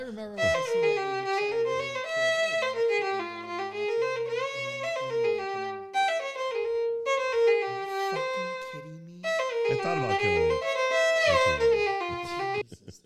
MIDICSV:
0, 0, Header, 1, 2, 480
1, 0, Start_track
1, 0, Tempo, 554529
1, 325, Time_signature, 2, 2, 24, 8
1, 10920, End_track
2, 0, Start_track
2, 0, Title_t, "Violin"
2, 0, Program_c, 0, 40
2, 332, Note_on_c, 0, 76, 85
2, 471, Note_on_c, 0, 72, 75
2, 484, Note_off_c, 0, 76, 0
2, 585, Note_on_c, 0, 70, 86
2, 598, Note_off_c, 0, 72, 0
2, 718, Note_on_c, 0, 68, 79
2, 731, Note_off_c, 0, 70, 0
2, 839, Note_on_c, 0, 67, 80
2, 851, Note_off_c, 0, 68, 0
2, 1063, Note_off_c, 0, 67, 0
2, 1081, Note_on_c, 0, 67, 89
2, 1193, Note_on_c, 0, 68, 76
2, 1206, Note_off_c, 0, 67, 0
2, 1310, Note_on_c, 0, 70, 74
2, 1323, Note_off_c, 0, 68, 0
2, 1420, Note_off_c, 0, 70, 0
2, 1444, Note_on_c, 0, 72, 70
2, 1555, Note_on_c, 0, 73, 81
2, 1568, Note_off_c, 0, 72, 0
2, 1690, Note_on_c, 0, 72, 75
2, 1703, Note_off_c, 0, 73, 0
2, 1782, Note_off_c, 0, 72, 0
2, 1787, Note_on_c, 0, 76, 92
2, 2270, Note_on_c, 0, 72, 78
2, 2283, Note_off_c, 0, 76, 0
2, 2379, Note_off_c, 0, 72, 0
2, 2384, Note_on_c, 0, 70, 70
2, 2491, Note_off_c, 0, 70, 0
2, 2512, Note_on_c, 0, 68, 84
2, 2615, Note_off_c, 0, 68, 0
2, 2631, Note_on_c, 0, 67, 68
2, 2767, Note_on_c, 0, 65, 65
2, 2780, Note_off_c, 0, 67, 0
2, 2985, Note_off_c, 0, 65, 0
2, 2990, Note_on_c, 0, 65, 75
2, 3106, Note_on_c, 0, 67, 68
2, 3118, Note_off_c, 0, 65, 0
2, 3221, Note_off_c, 0, 67, 0
2, 3236, Note_on_c, 0, 68, 65
2, 3363, Note_on_c, 0, 70, 73
2, 3376, Note_off_c, 0, 68, 0
2, 3475, Note_on_c, 0, 72, 87
2, 3488, Note_off_c, 0, 70, 0
2, 3600, Note_on_c, 0, 70, 56
2, 3613, Note_off_c, 0, 72, 0
2, 3702, Note_off_c, 0, 70, 0
2, 3707, Note_on_c, 0, 73, 86
2, 4184, Note_on_c, 0, 76, 78
2, 4197, Note_off_c, 0, 73, 0
2, 4293, Note_on_c, 0, 72, 67
2, 4305, Note_off_c, 0, 76, 0
2, 4413, Note_on_c, 0, 70, 80
2, 4426, Note_off_c, 0, 72, 0
2, 4536, Note_on_c, 0, 68, 63
2, 4549, Note_off_c, 0, 70, 0
2, 4659, Note_on_c, 0, 67, 64
2, 4672, Note_off_c, 0, 68, 0
2, 4899, Note_off_c, 0, 67, 0
2, 5144, Note_on_c, 0, 79, 88
2, 5265, Note_on_c, 0, 76, 83
2, 5278, Note_off_c, 0, 79, 0
2, 5377, Note_off_c, 0, 76, 0
2, 5382, Note_on_c, 0, 73, 83
2, 5493, Note_off_c, 0, 73, 0
2, 5520, Note_on_c, 0, 72, 68
2, 5633, Note_on_c, 0, 70, 58
2, 5646, Note_off_c, 0, 72, 0
2, 5668, Note_on_c, 0, 68, 54
2, 5681, Note_off_c, 0, 70, 0
2, 5753, Note_on_c, 0, 70, 70
2, 5766, Note_off_c, 0, 68, 0
2, 5867, Note_off_c, 0, 70, 0
2, 6113, Note_on_c, 0, 73, 92
2, 6218, Note_off_c, 0, 73, 0
2, 6228, Note_on_c, 0, 72, 80
2, 6341, Note_on_c, 0, 70, 91
2, 6354, Note_off_c, 0, 72, 0
2, 6467, Note_on_c, 0, 68, 76
2, 6480, Note_off_c, 0, 70, 0
2, 6597, Note_on_c, 0, 67, 72
2, 6610, Note_off_c, 0, 68, 0
2, 6818, Note_off_c, 0, 67, 0
2, 6823, Note_on_c, 0, 67, 84
2, 7059, Note_on_c, 0, 72, 72
2, 7072, Note_off_c, 0, 67, 0
2, 7538, Note_off_c, 0, 72, 0
2, 8000, Note_on_c, 0, 76, 83
2, 8130, Note_on_c, 0, 72, 77
2, 8143, Note_off_c, 0, 76, 0
2, 8233, Note_on_c, 0, 70, 82
2, 8246, Note_off_c, 0, 72, 0
2, 8357, Note_on_c, 0, 68, 77
2, 8370, Note_off_c, 0, 70, 0
2, 8476, Note_on_c, 0, 67, 84
2, 8489, Note_off_c, 0, 68, 0
2, 8724, Note_off_c, 0, 67, 0
2, 8728, Note_on_c, 0, 67, 97
2, 8830, Note_off_c, 0, 67, 0
2, 8836, Note_on_c, 0, 68, 79
2, 8964, Note_on_c, 0, 70, 88
2, 8977, Note_off_c, 0, 68, 0
2, 9090, Note_on_c, 0, 72, 75
2, 9103, Note_off_c, 0, 70, 0
2, 9180, Note_off_c, 0, 72, 0
2, 9187, Note_on_c, 0, 76, 55
2, 9214, Note_on_c, 0, 73, 96
2, 9227, Note_off_c, 0, 76, 0
2, 9321, Note_off_c, 0, 73, 0
2, 9326, Note_on_c, 0, 72, 82
2, 9448, Note_on_c, 0, 76, 97
2, 9461, Note_off_c, 0, 72, 0
2, 9682, Note_on_c, 0, 72, 113
2, 9695, Note_off_c, 0, 76, 0
2, 10034, Note_off_c, 0, 72, 0
2, 10040, Note_on_c, 0, 70, 73
2, 10156, Note_on_c, 0, 68, 96
2, 10169, Note_off_c, 0, 70, 0
2, 10269, Note_on_c, 0, 67, 81
2, 10282, Note_off_c, 0, 68, 0
2, 10394, Note_on_c, 0, 65, 76
2, 10407, Note_off_c, 0, 67, 0
2, 10612, Note_off_c, 0, 65, 0
2, 10617, Note_on_c, 0, 65, 82
2, 10727, Note_on_c, 0, 67, 74
2, 10740, Note_off_c, 0, 65, 0
2, 10856, Note_on_c, 0, 68, 74
2, 10869, Note_off_c, 0, 67, 0
2, 10920, Note_off_c, 0, 68, 0
2, 10920, End_track
0, 0, End_of_file